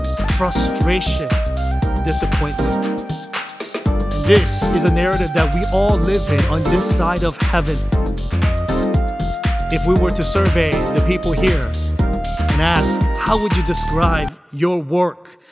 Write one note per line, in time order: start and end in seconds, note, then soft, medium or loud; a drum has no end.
0.00 0.14 C2 loud
0.00 0.25 D#5 loud
0.04 open hi-hat loud
0.04 maracas medium
0.18 0.51 G1 loud
0.18 clap soft
0.18 closed hi-hat soft
0.18 high conga medium
0.18 maracas soft
0.24 0.31 A5 medium
0.30 0.80 G5 loud
0.30 kick loud
0.30 clap loud
0.30 closed hi-hat medium
0.30 maracas medium
0.44 closed hi-hat soft
0.55 0.66 A#1 medium
0.55 0.78 G3 loud
0.55 0.78 A#3 loud
0.55 0.78 C4 loud
0.55 0.78 D#4 loud
0.55 0.78 A#4 loud
0.55 open hi-hat loud
0.55 low conga medium
0.55 maracas medium
0.69 closed hi-hat medium
0.69 high conga medium
0.69 maracas soft
0.80 0.95 G3 medium
0.80 0.95 A#3 medium
0.80 0.95 C4 medium
0.80 0.95 D#4 medium
0.80 0.95 A#4 medium
0.80 1.08 G5 loud
0.80 kick loud
0.80 closed hi-hat medium
0.80 low conga medium
0.80 maracas soft
0.95 closed hi-hat soft
1.06 1.17 C2 loud
1.06 1.56 D#5 loud
1.06 open hi-hat loud
1.06 high conga medium
1.06 low conga medium
1.06 maracas medium
1.20 closed hi-hat soft
1.20 maracas soft
1.31 kick loud
1.31 clap loud
1.31 closed hi-hat medium
1.31 maracas medium
1.46 1.78 C2 medium
1.46 closed hi-hat medium
1.46 maracas soft
1.57 1.73 F5 loud
1.57 open hi-hat loud
1.57 maracas medium
1.71 3.60 G5 loud
1.71 closed hi-hat soft
1.71 maracas soft
1.82 2.17 C2 loud
1.82 1.96 G3 medium
1.82 1.96 A#3 medium
1.82 1.97 C4 medium
1.82 1.97 D#4 medium
1.82 1.97 A#4 loud
1.82 kick loud
1.82 closed hi-hat medium
1.82 maracas medium
1.96 closed hi-hat soft
1.96 high conga medium
1.96 maracas soft
2.08 open hi-hat loud
2.08 maracas medium
2.22 2.55 G1 loud
2.22 clap soft
2.22 closed hi-hat soft
2.22 high conga medium
2.22 maracas soft
2.33 kick loud
2.33 clap loud
2.33 closed hi-hat medium
2.33 maracas medium
2.47 open hi-hat medium
2.47 maracas soft
2.58 2.70 A#1 medium
2.58 2.81 G3 loud
2.58 2.81 A#3 medium
2.58 2.81 C4 medium
2.58 2.81 D#4 loud
2.58 2.81 A#4 loud
2.58 open hi-hat loud
2.58 low conga medium
2.58 maracas medium
2.72 closed hi-hat medium
2.72 high conga medium
2.72 maracas soft
2.84 2.98 G3 medium
2.84 2.98 A#3 medium
2.84 2.98 C4 medium
2.84 2.98 D#4 medium
2.84 2.98 A#4 medium
2.84 clap soft
2.84 closed hi-hat medium
2.84 maracas soft
2.97 closed hi-hat soft
2.97 high conga medium
2.97 maracas soft
3.09 open hi-hat loud
3.09 low conga medium
3.09 maracas medium
3.23 closed hi-hat soft
3.23 maracas soft
3.35 clap loud
3.35 closed hi-hat medium
3.35 maracas medium
3.49 closed hi-hat medium
3.49 maracas soft
3.60 snare medium
3.60 open hi-hat loud
3.60 maracas medium
3.74 snare medium
3.74 closed hi-hat soft
3.74 maracas soft
3.85 4.20 G1 loud
3.85 4.00 G3 medium
3.85 4.00 A#3 medium
3.85 4.00 D4 medium
3.85 4.00 F4 medium
3.85 4.00 A4 medium
3.85 4.38 D5 loud
3.85 kick loud
3.85 closed hi-hat medium
3.85 maracas medium
4.00 closed hi-hat soft
4.00 high conga loud
4.00 maracas soft
4.11 open hi-hat loud
4.11 maracas loud
4.25 4.58 G2 loud
4.25 clap soft
4.25 closed hi-hat soft
4.25 high conga medium
4.25 maracas soft
4.36 4.87 G5 loud
4.36 kick loud
4.36 clap loud
4.36 closed hi-hat medium
4.36 maracas medium
4.51 closed hi-hat soft
4.61 4.73 F1 medium
4.61 4.84 G3 loud
4.61 4.85 A#3 medium
4.61 4.85 D4 medium
4.61 4.85 F4 medium
4.61 4.85 A4 loud
4.61 open hi-hat loud
4.61 low conga medium
4.61 maracas loud
4.75 closed hi-hat medium
4.75 high conga medium
4.75 maracas soft
4.87 5.01 G3 medium
4.87 5.01 A#3 medium
4.87 5.02 D4 medium
4.87 5.02 F4 medium
4.87 5.02 A4 medium
4.87 5.40 G5 loud
4.87 kick loud
4.87 closed hi-hat medium
4.87 low conga medium
4.87 maracas medium
5.01 closed hi-hat soft
5.12 5.24 G1 medium
5.12 open hi-hat loud
5.12 high conga medium
5.12 low conga medium
5.12 maracas medium
5.27 closed hi-hat soft
5.27 maracas soft
5.38 5.91 F5 loud
5.38 kick loud
5.38 clap loud
5.38 closed hi-hat medium
5.38 maracas medium
5.52 5.85 G1 medium
5.52 closed hi-hat medium
5.52 maracas soft
5.63 open hi-hat loud
5.63 maracas loud
5.77 closed hi-hat soft
5.77 maracas soft
5.89 6.24 G1 loud
5.89 6.03 G3 medium
5.89 6.03 A#3 medium
5.89 6.03 D4 medium
5.89 6.03 F4 medium
5.89 6.03 A4 loud
5.89 6.41 D5 loud
5.89 kick loud
5.89 closed hi-hat medium
5.89 maracas medium
6.03 closed hi-hat soft
6.03 high conga medium
6.03 maracas soft
6.14 open hi-hat loud
6.14 maracas loud
6.28 6.61 G2 loud
6.28 clap soft
6.28 closed hi-hat soft
6.28 high conga medium
6.28 maracas soft
6.40 6.67 C5 loud
6.40 kick loud
6.40 clap loud
6.40 closed hi-hat medium
6.40 maracas medium
6.54 open hi-hat medium
6.65 6.76 F1 medium
6.65 6.88 G3 loud
6.65 6.88 A#3 loud
6.65 6.88 D4 medium
6.65 6.88 F4 loud
6.65 6.88 A4 loud
6.65 7.16 D5 medium
6.65 open hi-hat loud
6.65 low conga medium
6.65 maracas medium
6.79 closed hi-hat medium
6.79 high conga medium
6.79 maracas soft
6.90 7.05 G3 medium
6.90 7.05 A#3 medium
6.90 7.05 D4 medium
6.90 7.05 A4 medium
6.90 kick loud
6.90 clap soft
6.90 closed hi-hat medium
6.90 maracas medium
7.05 closed hi-hat soft
7.05 high conga medium
7.16 7.27 G1 loud
7.16 open hi-hat loud
7.16 maracas medium
7.30 closed hi-hat soft
7.30 maracas soft
7.41 kick loud
7.41 clap loud
7.41 closed hi-hat medium
7.41 maracas medium
7.56 7.89 G1 medium
7.56 closed hi-hat medium
7.56 maracas soft
7.67 open hi-hat loud
7.67 maracas loud
7.81 closed hi-hat soft
7.81 maracas soft
7.92 8.27 F1 loud
7.92 8.07 G3 medium
7.92 8.07 C4 medium
7.92 8.07 D#4 medium
7.92 8.07 F4 medium
7.92 8.07 A4 loud
7.92 kick loud
7.92 closed hi-hat medium
7.92 maracas medium
8.06 closed hi-hat soft
8.06 high conga medium
8.06 maracas soft
8.17 open hi-hat loud
8.17 maracas loud
8.32 8.65 F2 loud
8.32 clap soft
8.32 closed hi-hat soft
8.32 high conga medium
8.32 maracas soft
8.43 8.96 D#5 loud
8.43 kick loud
8.43 clap loud
8.43 closed hi-hat medium
8.43 maracas medium
8.57 closed hi-hat soft
8.68 8.80 D#1 medium
8.68 8.91 G3 loud
8.68 8.91 C4 loud
8.68 8.91 D#4 medium
8.68 8.91 F4 medium
8.68 8.91 A4 loud
8.68 open hi-hat loud
8.68 low conga medium
8.68 maracas medium
8.83 closed hi-hat medium
8.83 high conga medium
8.83 maracas soft
8.94 9.08 G3 medium
8.94 9.08 C4 medium
8.94 9.08 F4 medium
8.94 9.08 A4 medium
8.94 9.44 F5 loud
8.94 kick loud
8.94 closed hi-hat medium
8.94 low conga medium
8.94 maracas medium
9.08 closed hi-hat soft
9.19 9.31 F1 medium
9.19 open hi-hat loud
9.19 high conga medium
9.19 low conga medium
9.19 maracas loud
9.34 closed hi-hat soft
9.34 maracas soft
9.45 9.97 F5 loud
9.45 kick loud
9.45 clap loud
9.45 closed hi-hat medium
9.45 maracas medium
9.59 9.92 F1 medium
9.59 closed hi-hat soft
9.59 maracas soft
9.70 open hi-hat loud
9.70 maracas loud
9.85 closed hi-hat soft
9.85 maracas soft
9.95 10.31 F1 loud
9.95 10.10 G3 medium
9.95 10.10 C4 medium
9.95 10.10 D#4 medium
9.95 10.10 F4 medium
9.95 10.10 A4 loud
9.95 10.37 D#5 loud
9.95 kick loud
9.95 closed hi-hat medium
9.95 maracas medium
10.10 closed hi-hat soft
10.10 high conga loud
10.10 maracas soft
10.21 open hi-hat loud
10.21 maracas medium
10.35 10.68 F2 loud
10.35 10.48 C5 medium
10.35 clap soft
10.35 closed hi-hat soft
10.35 high conga medium
10.35 maracas soft
10.46 10.86 D#5 loud
10.46 kick loud
10.46 clap loud
10.46 closed hi-hat medium
10.46 maracas medium
10.61 open hi-hat medium
10.72 10.83 D#1 medium
10.72 10.95 G3 loud
10.72 10.95 C4 loud
10.72 10.95 D#4 medium
10.72 10.95 F4 medium
10.72 10.95 A4 loud
10.72 open hi-hat loud
10.72 low conga medium
10.72 maracas loud
10.86 11.70 D#5 loud
10.86 closed hi-hat medium
10.86 high conga medium
10.86 maracas soft
10.97 11.12 G3 medium
10.97 11.12 D#4 medium
10.97 11.12 F4 medium
10.97 11.12 A4 medium
10.97 kick loud
10.97 clap soft
10.97 closed hi-hat medium
10.97 maracas medium
11.11 closed hi-hat soft
11.11 high conga medium
11.23 11.64 F1 loud
11.23 open hi-hat loud
11.23 maracas loud
11.37 11.48 G3 medium
11.37 11.48 C4 medium
11.37 11.48 D#4 medium
11.37 11.49 F4 medium
11.37 11.49 A4 medium
11.37 closed hi-hat soft
11.37 maracas soft
11.48 kick loud
11.48 clap loud
11.48 closed hi-hat medium
11.48 maracas medium
11.62 11.95 D#2 medium
11.62 closed hi-hat soft
11.62 maracas soft
11.74 open hi-hat loud
11.74 maracas medium
11.88 closed hi-hat soft
11.88 maracas soft
11.99 12.34 D#1 loud
11.99 12.13 G3 medium
11.99 12.13 C4 medium
11.99 12.13 D#4 medium
11.99 12.13 F4 medium
11.99 12.14 A#4 loud
11.99 12.51 F5 loud
11.99 kick loud
11.99 closed hi-hat medium
11.99 maracas medium
12.13 closed hi-hat soft
12.13 high conga medium
12.13 maracas soft
12.24 open hi-hat loud
12.24 ride medium
12.24 maracas medium
12.39 12.72 D#2 loud
12.39 clap soft
12.39 closed hi-hat soft
12.39 high conga medium
12.39 maracas soft
12.50 13.00 A#5 loud
12.50 kick loud
12.50 clap loud
12.50 closed hi-hat medium
12.50 maracas medium
12.64 closed hi-hat soft
12.75 12.87 C2 medium
12.75 12.98 G3 loud
12.75 12.98 C4 medium
12.75 12.98 D#4 medium
12.75 12.98 F4 loud
12.75 12.98 A#4 loud
12.75 open hi-hat loud
12.75 ride medium
12.75 low conga medium
12.75 maracas medium
12.89 closed hi-hat medium
12.89 high conga medium
12.89 maracas soft
13.01 13.15 G3 medium
13.01 13.15 C4 medium
13.01 13.15 D#4 medium
13.01 13.15 F4 medium
13.01 13.15 A#4 medium
13.01 13.53 A#5 loud
13.01 kick loud
13.01 closed hi-hat medium
13.01 low conga medium
13.01 maracas medium
13.15 closed hi-hat soft
13.26 13.37 D#1 medium
13.26 open hi-hat loud
13.26 ride medium
13.26 high conga medium
13.26 low conga medium
13.26 maracas medium
13.40 closed hi-hat soft
13.40 maracas soft
13.52 14.04 A5 loud
13.52 kick loud
13.52 clap loud
13.52 closed hi-hat medium
13.52 maracas medium
13.66 13.99 D#1 medium
13.66 closed hi-hat soft
13.66 maracas soft
13.77 open hi-hat loud
13.77 ride medium
13.77 maracas medium
13.91 closed hi-hat soft
13.91 maracas soft
14.02 14.29 D#1 loud
14.02 14.17 G3 medium
14.02 14.17 C4 medium
14.02 14.17 D#4 medium
14.02 14.17 F4 medium
14.02 14.17 A#4 loud
14.02 14.29 G5 loud
14.02 kick loud
14.02 closed hi-hat medium
14.02 maracas medium
14.17 closed hi-hat soft
14.17 high conga medium
14.17 maracas soft